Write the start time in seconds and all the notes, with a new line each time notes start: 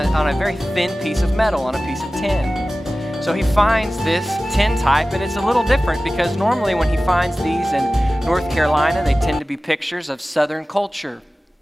Already playing: G3 D4 F4
0.02 F2 F3 A#5, pandeiro, shaker, surdo
0.18 G3 D4 F4, pandeiro, shaker, surdo
0.30 A#1 G5, pandeiro
0.44 F5, pandeiro, shaker, surdo
0.59 F2 A#2 G3 D4 F4 D5, pandeiro, shaker, surdo
0.75 pandeiro, shaker
0.88 pandeiro, shaker
1.00 G3 D4 F4, pandeiro, shaker
1.15 C2 F3, pandeiro, shaker, surdo
1.31 G3 D4 F4, pandeiro, shaker
1.44 pandeiro
1.57 pandeiro, shaker, surdo
1.72 D2 D3 F#3 C4 D#4 A5, pandeiro, shaker, surdo
1.88 pandeiro, shaker
1.99 A#5, pandeiro
2.13 F#3 C4 D#4 A5, pandeiro, shaker, surdo
2.28 A1 A2 A5, pandeiro, shaker, surdo
2.42 F#3 C4 D#4 F#5, pandeiro, shaker, surdo
2.56 D2, pandeiro
2.68 D5, pandeiro, shaker, surdo
2.83 A1 D3 F#3 C4 D#4 D5, pandeiro, shaker, surdo
3.01 pandeiro, shaker
3.14 pandeiro
3.26 F#3 C4 D#4, pandeiro, shaker
3.41 D2 A2, pandeiro, shaker, surdo
3.56 F#3 C4 D#4, pandeiro, shaker
3.69 pandeiro
3.83 A#3 F4 A4, pandeiro, shaker, surdo
3.98 G1 G3 A5, pandeiro, shaker, surdo
4.13 pandeiro, shaker
4.26 G5, pandeiro
4.38 A#3 F4 A4 A5, pandeiro, shaker, surdo
4.54 D2 D3, pandeiro, shaker, surdo
4.68 A#3 F4 A4, pandeiro, shaker, surdo
4.81 G1 A#5, pandeiro
4.95 F5, pandeiro, shaker, surdo
5.11 D2 G3 A#3 F4 A4 A5, pandeiro, shaker, surdo
5.26 pandeiro, shaker, surdo
5.39 G5, pandeiro
5.51 A#3 F4 A4 A5, pandeiro, shaker
5.67 D2 D3, pandeiro, shaker, surdo
5.82 A#3 F4 A4, pandeiro, shaker
5.94 A#5, pandeiro, shaker
6.08 A#3 F4 A4 F5, pandeiro, shaker, surdo
6.24 G1 G3 A#3 F4 A4 F5, pandeiro, shaker, surdo
6.38 pandeiro, shaker
6.51 D#5, pandeiro
6.65 A#3 F4 A4, pandeiro, shaker, surdo
6.81 D2 D3, pandeiro, shaker, surdo
6.96 A#3 F4 A4, pandeiro, shaker, surdo
7.09 G1 F5, pandeiro
7.22 pandeiro, shaker, surdo
7.37 D2 G3 A#3 F4 A4 G5, pandeiro, shaker, surdo
7.52 pandeiro, shaker
7.64 pandeiro
7.78 A#3 F4 A4, pandeiro, shaker
7.94 F2 D3, pandeiro, shaker, surdo
8.09 A#3 F4 A4, pandeiro, shaker
8.22 D2 F5, pandeiro, shaker
8.35 C4 F4 A4 F5, pandeiro, shaker, surdo
8.50 D2 D3 A5, pandeiro, shaker, surdo
8.64 G5, pandeiro, tamborim, shaker
8.77 C4 F4 A4 F5, pandeiro, tamborim
8.90 D2, pandeiro, shaker, surdo
9.06 D2 A2, pandeiro, shaker, surdo
9.21 C4 F4 A4 F5, pandeiro, tamborim, shaker, surdo
9.32 A5, pandeiro, tamborim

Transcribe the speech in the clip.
a, on a very thin piece of metal, on a piece of tin. So he finds this tin type, and it's a little different because normally when he finds these in North Carolina, they tend to be pictures of Southern culture,